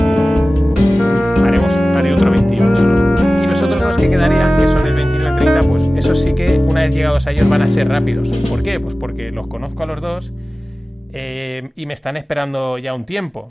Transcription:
Already playing: F2 D#3 A3 C#4
0.16 D#3 A3 C#4, closed hi-hat
0.36 C#2, closed hi-hat
0.56 kick, closed hi-hat
0.76 A#1 A#2 G3 C#4 F4, kick, cross-stick, crash
0.96 A#3, closed hi-hat
1.16 closed hi-hat
1.36 G3 C#4 F4, kick, cross-stick, closed hi-hat
1.55 F2 F3, kick, closed hi-hat
1.60 C#4
1.77 closed hi-hat
1.97 C4, closed hi-hat
2.16 G3 A#3 C#4 F4, kick, cross-stick, closed hi-hat
2.37 A#1 A#2, kick, closed hi-hat
2.57 G3 A#3 C#4 F4, closed hi-hat
2.77 G3 C#4 F4, cross-stick, closed hi-hat
2.97 kick, closed hi-hat
3.17 F2 F3 G3 C#4 F4, kick, cross-stick, closed hi-hat
3.22 C#4
3.38 closed hi-hat
3.58 C4, closed hi-hat
3.78 A#3, kick, closed hi-hat
3.97 F1 F3 C#4 D#4 A4, kick, cross-stick, closed hi-hat
4.17 D#4, closed hi-hat
4.38 closed hi-hat
4.57 D#4 A4, kick, cross-stick, closed hi-hat
4.78 C2 C3, kick, closed hi-hat
4.84 F#4
4.99 closed hi-hat
5.20 closed hi-hat
5.26 F4
5.40 C#4 D#4 A4, kick, cross-stick, closed hi-hat
5.46 D#4
5.61 F1 F3, kick, closed hi-hat
5.83 closed hi-hat
6.04 C#4 D#4 A4, cross-stick, closed hi-hat
6.25 kick, closed hi-hat
6.47 C2 C#4 D#4 A4, kick, cross-stick, closed hi-hat
6.70 closed hi-hat
6.92 closed hi-hat
7.14 kick, closed hi-hat
7.36 A#1 A#2 G3, kick, crash
7.41 C#4 F4
8.32 snare
8.44 snare
8.56 kick

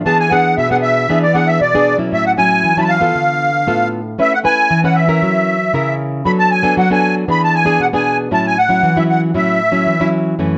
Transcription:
0.05 E3 B3 D4 G#4 A5
0.20 G#5
0.31 B3 D4 G#4 F#5
0.57 B2 E5
0.71 B3 D4 G#4 F#5
0.82 E5
1.09 E3 B3 D4 G#4
1.23 D5
1.34 B3 D4 G#4 F#5
1.46 E5
1.61 B2 D5
1.74 B3 D4 G#4
1.98 F#3 C#4 E4
2.12 A2 E5
2.26 F#5
2.38 F#3 C#4 E4 G#5
2.64 E3
2.77 F#3 C#4 E4 A5 B5
2.84 A5
2.89 F5
3.01 B3 F4 A4
3.15 D3
3.67 A2 B3 F4 A4
4.18 A3 C#4 E4 B4 E5
4.34 F#5
4.44 C#4 E4 B4 G#5
4.71 E3
4.84 C#4 E4 B4 F#5
4.95 E5
5.08 C#4 E4 A#4
5.22 F#3
5.74 C#3 C#4 E4 A#4
6.25 F#3 B3 D4 A4 B5
6.39 A5
6.51 G#5
6.63 B3 D4 A4
6.77 F#3 F#5
6.91 B3 D4 A4 G#5
7.28 E3 B3 D4 G#4 B5
7.44 A5
7.55 G#5
7.65 B3 D4 G#4
7.80 B2 F#5
7.93 B3 D4 G#4 G#5
8.31 A2 F#3 C#4 E4 A5
8.47 G#5
8.58 F#5
8.69 F#3 C#4 E4
8.83 E3
8.96 F#3 C#4 E4 E5
9.10 F#5
9.34 A2 F#3 C#4 E4 E5
9.72 F#3 C#4 E4
9.86 E3
10.00 F#3 C#4 E4
10.39 F#2 E3 A3 C#4

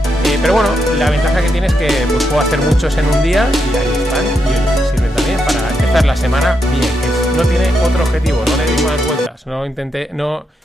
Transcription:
Already playing: G1
0.04 B3 E4 A4 D5 G5, closed hi-hat
0.25 B3 E4 A4 D5 A5, snare, closed hi-hat
0.45 B4, closed hi-hat
0.56 B3 E4 A4 D5 G5
0.66 closed hi-hat
0.76 B3 E4 A4 D5 A5, closed hi-hat
0.81 closed hi-hat
0.86 B4, closed hi-hat
0.97 B4
1.07 G1 B3 E4 A4 D5 G5, closed hi-hat
1.17 E5
1.28 closed hi-hat
1.38 B3 E4 A4 D5 B5
1.48 closed hi-hat
1.69 B3 E4 A4 D5 G5, kick, closed hi-hat
1.89 B3 E4 A4 D5 A5, snare, closed hi-hat
2.10 A4, closed hi-hat
2.20 B3 E4 A4 D5 G5, snare
2.30 closed hi-hat
2.41 B3 E4 A4 D5 A5, closed hi-hat
2.46 closed hi-hat
2.51 closed hi-hat
2.61 B4
2.71 F#1 C#4 F#4 A4 B4 E5 F#5, kick, closed hi-hat
2.92 closed hi-hat
3.02 C#4 F#4 A4 E5 B5
3.12 E5, closed hi-hat
3.33 C#4 F#4 A4 E5 F#5, closed hi-hat
3.54 C#4 F#4 A4 E5 A5, snare, closed hi-hat
3.74 B4, closed hi-hat
3.85 C#4 F#4 A4 E5 F#5
3.95 closed hi-hat
4.05 C#4 F#4 A4 E5 A5, closed hi-hat
4.10 closed hi-hat
4.15 B4, closed hi-hat
4.26 B4
4.36 F#1 C#4 F#4 A4 E5 F#5, closed hi-hat
4.46 E5
4.56 closed hi-hat
4.67 C#4 F#4 A4 E5 B5
4.77 C#5, closed hi-hat
4.97 C#4 F#4 A4 E5 F#5, kick, closed hi-hat
5.18 C#4 F#4 A4 E5 A5, snare, closed hi-hat
5.39 F#5, closed hi-hat
5.49 C#4 F#4 A4 E5 F#5, snare
5.59 closed hi-hat
5.69 B3 F#4 A4 D5 A5, closed hi-hat
5.75 closed hi-hat
5.80 B1 E5, closed hi-hat
6.00 B3 F#4 A4 D5 F#5, kick, closed hi-hat
6.21 closed hi-hat
6.31 B3 F#4 A4 D5 B5
6.41 E5, closed hi-hat
6.62 B3 F#4 A4 D5 F#5, closed hi-hat
6.82 B3 F#4 A4 D5 A5, snare, closed hi-hat
7.03 B4, closed hi-hat
7.13 B3 F#4 A4 D5 F#5
7.23 closed hi-hat
7.34 B3 F#4 A4 D5 A5, closed hi-hat
7.39 closed hi-hat
7.44 B1 B4, closed hi-hat
7.55 B4
7.64 B3 F#4 A4 D5 F#5, closed hi-hat
7.75 E5
7.85 closed hi-hat
7.95 B3 F#4 A4 D5 B5
8.06 closed hi-hat
8.26 B3 F#4 A4 D5 F#5, kick, closed hi-hat
8.47 B3 F#4 A4 D5 A5, snare, closed hi-hat
8.67 B3 F#4 A4 D5 B5, closed hi-hat
8.78 A4, snare
8.88 closed hi-hat
8.98 B3 F#4 A4 D5 A5, closed hi-hat
9.03 closed hi-hat
9.08 B3 F#4 A4 D5 A5, closed hi-hat
9.19 B4

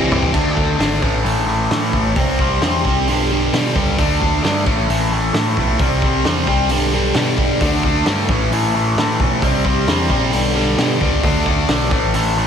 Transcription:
Already playing: C3 E3 G3 C4 E4
0.11 C2 G3 C4 E4, mid tom
0.22 floor tom
0.34 D2 D3 A3 D4, kick, crash
0.56 D3 A3 D4, kick
0.79 G#1 D3 A3 D4, snare, open hi-hat
1.02 A1 A2 E3 A3, kick
1.24 A1 A2 E3 A3, open hi-hat
1.47 A2 E3 A3
1.70 A2 E3 A3, snare, open hi-hat
1.93 A1 A2 E3 A3, kick
2.16 C2 C3 G3 C4, kick, open hi-hat
2.39 C3 G3 C4, kick
2.61 E2 C3 G3 C4, snare, open hi-hat
2.85 C2 C3 G3 C4, kick
3.07 B1 G2 D3 G3, open hi-hat
3.32 G2 D3 G3
3.53 G2 B2 D3 G3, snare, open hi-hat
3.75 C#2 G2 D3 G3, kick
3.98 D2 D3 A3 D4, kick, open hi-hat
4.21 D3 A3 D4, kick
4.43 G2 D3 A3 D4, snare, open hi-hat
4.66 A1 A2 E3 A3, kick
4.89 A1 A2 E3 A3, open hi-hat
5.12 A2 E3 A3
5.33 A2 E3 A3, snare, open hi-hat
5.57 B1 A2 E3 A3, kick
5.79 C2 C3 G3 C4, kick, open hi-hat
6.02 C3 G3 C4, kick
6.24 E2 C3 G3 C4, snare, open hi-hat
6.47 C2 C3 G3 C4, kick
6.68 B1 G2 D3 G3, open hi-hat
6.94 G2 D3 G3
7.14 G2 B2 D3 G3, snare, open hi-hat
7.37 B1 G2 D3 G3, kick
7.61 D2 D3 A3 D4, kick, open hi-hat
7.83 D3 A3 D4, kick
8.06 G2 D3 A3 D4, snare, open hi-hat
8.28 A1 A2 E3 A3, kick
8.50 A1 A2 E3 A3, open hi-hat
8.75 A2 E3 A3
8.96 A2 E3 A3, snare, open hi-hat
9.19 B1 A2 E3 A3, kick
9.42 C2 C3 G3 C4, kick, open hi-hat
9.65 C3 G3 C4, kick
9.87 E2 C3 G3 C4, snare, open hi-hat
10.09 A#1 C3 G3 C4, kick
10.33 B1 G2 D3 G3, open hi-hat
10.55 G2 D3 G3
10.77 G2 B2 D3 G3, snare, open hi-hat
11.01 C#2 G2 D3 G3, kick
11.23 D2 D3 A3 D4, kick, open hi-hat
11.46 D3 A3 D4, kick
11.68 B1 D3 A3 D4, snare, open hi-hat
11.91 A1 A2 E3 A3, kick
12.14 A1 A2 E3 A3, open hi-hat
12.38 A2 E3 A3

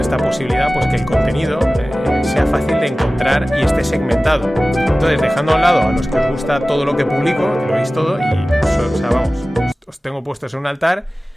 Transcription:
Already playing: D2 D3 A3 C4 D4 F#4 C5
0.05 F#4 A4, shaker
0.19 G4 B4 E5, cross-stick, high conga, shaker
0.37 shaker
0.50 F#5, kick, cross-stick, shaker
0.68 shaker
0.81 C2 A4 C5, high conga, shaker
0.97 shaker
1.11 D2 C3 A3 B3 G4 A4 B4 C5 E5, kick, low conga, shaker
1.19 C4
1.30 shaker
1.44 B4 D5, high conga, shaker
1.61 C2 A4 C5 E5, kick, cross-stick, shaker
1.75 G4 B4, kick, shaker
1.91 A3 C4 G4 B4, high conga, shaker
2.05 D2 A3 C4 F#4 G4 A4 B4 F#5, low conga, shaker
2.23 E4 G4 G5, high conga, shaker
2.36 D2 D3 A3 C4 D4 F#4 C5, kick, low conga, shaker
2.55 F#4 A4, shaker
2.69 G4 B4 E5, cross-stick, high conga, shaker
2.87 shaker
3.00 B1, kick, cross-stick, clap, shaker
3.18 F#5, shaker
3.31 C2 A4 C5, high conga, shaker
3.47 D5, shaker
3.61 D2 E3 G3 B3 D4 E4 G4 B4 D5 E5, kick, low conga, shaker
3.80 shaker
3.94 C5 E5, high conga, shaker
4.11 B1 B4 D5 E5, kick, cross-stick, shaker
4.24 G4 B4, kick, shaker
4.41 G3 D4 E4 B4, high conga, shaker
4.55 B1 G3 D4 E4 F#4 A4 B4 F#5, cross-stick, low conga, shaker
4.73 E4 G4 G5, high conga, shaker
4.86 D2 D3 A3 C4 D4 F#4 C5, kick, low conga, shaker
5.05 F#4 A4, shaker
5.19 G4 B4 E5, cross-stick, high conga, shaker
5.37 shaker
5.50 F#5, kick, cross-stick, clap, shaker
5.68 shaker
5.81 C2 A4 C5, high conga, shaker
5.97 shaker
6.11 D2 C3 D3 A3 C4 G4 A4 B4 C5 E5
6.44 B4 D5
6.61 A4 C5 E5
6.75 G4 B4
6.91 D3 A3 C4 G4 B4
7.05 D3 A3 C4 F#4 G4 A4 B4 F#5
7.24 E4 G4 G5
7.36 D3 A3 C4 D4 F4 F#4 C5
7.45 F#4
7.55 F#4 A4
7.69 G4 B4 E5
8.00 high tom
8.19 F#5
8.31 A4 C5, mid tom
8.48 D5, floor tom
8.61 D2 E3 G3 B3 D4 E4 G4 B4 E5, kick, crash, low conga, shaker
8.80 G4 B4, shaker
8.94 F#4 A4, high conga, shaker
9.11 B1 E5, kick, cross-stick, shaker
9.25 kick, shaker
9.42 high conga, shaker
9.55 B1 G4 B4 F#5, cross-stick, low conga, shaker

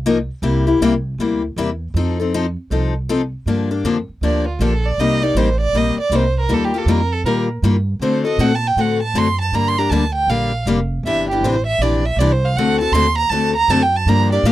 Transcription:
Already playing: C2
0.06 F3 A#3 D#4 F4 A#4
0.42 C2 C3 G3 A#3 E4 G4
0.67 A#3 E4 G4
0.80 C2 C3 G3 A#3 E4 G4
1.18 D2 C3 G3 A#3 E4 G4
1.56 E2 C3 G3 A#3 E4 G4
1.94 F2 F3 C4 D#4 A4
2.20 C4 D#4 A4
2.34 F3 C4 D#4 A4
2.70 C2 F3 C4 D#4 A4
3.09 F3 C4 D#4 A4
3.46 G2 D3 F3 A#3 D4 G4
3.71 A#3 D4 G4
3.84 F2 D3 F3 A#3 D4 G4
4.09 muted upright bass stroke
4.21 D2 D3 F3 A#3 D4 G4 D5
4.48 F4
4.59 A#1 D3 F3 A#3 D4 G4 A4
4.86 D5
4.97 C2 C3 G3 A#3 D#4 G4 D#5
5.22 A#3 D#4 G4 D5
5.35 A1 C3 G3 A#3 D#4 G4 C5
5.61 D5
5.72 A#1 C3 G3 A#3 D#4 G4
5.77 D#5
6.01 D5
6.10 C2 C3 G3 A#3 D#4 G4
6.16 C5
6.40 A#4
6.48 D#2 D#3 G3 A#3 F4 G4
6.54 A4
6.65 G4
6.74 A#3 F4 G4 A4
6.86 F2 D#3 G3 A#3 F4 G4
6.91 A#4
7.13 A4
7.24 A#2 D#3 G3 A#3 F4 G4 A#4
7.62 G2 D#3 G3 A#3 F4 G4
7.99 D3 A3 C4 F#4 A4 C5
8.25 C4 F#4 A4 D#5
8.38 A#2 D3 A3 C4 F#4 A4 F#5
8.55 A5
8.67 G5
8.76 A2 D3 A3 C4 F#4 A4
8.81 F#5
9.03 A5
9.14 F#2 D3 A3 C4 F#4 A4
9.18 C6
9.41 A5
9.52 G2 D3 G3 A#3 D4 G4 A#5
9.68 C6
9.78 A#3 D4 G4 A#5
9.90 D2 D3 G3 A#3 D4 G4 A5
10.15 G5
10.27 A#1 D3 G3 A#3 D4 G4 F5
10.66 F1 D3 G3 A#3 D4 G4
11.03 G1 C3 E3 D4 G4 E5
11.30 E3 D4 G4
11.41 A1 C3 E3 C5
11.45 D4 G4
11.67 E5
11.78 A#1 C3 E3 D5
11.83 D4 G4
12.05 E5
12.16 C2 D5
12.20 C3 E3 D4 G4
12.32 C5
12.45 F5
12.55 D2 D3 A3 C4 F#4 A4 F#5
12.81 C4 F#4 A4 A5
12.92 D#2 D3 A3 C4 F#4 A4 C6
13.18 A#5
13.30 D2 D3 A3 C4 F#4 A4 A5
13.56 A#5
13.68 F#2 D3 A3 C4 F#4 A4 A5
13.83 G5
13.96 A5
14.06 G2 D3 F3 A#3 D4 G4 A#5
14.32 A#3 D4 G4 D5
14.43 A2 D3 F3 A#3 D4 G4 F5

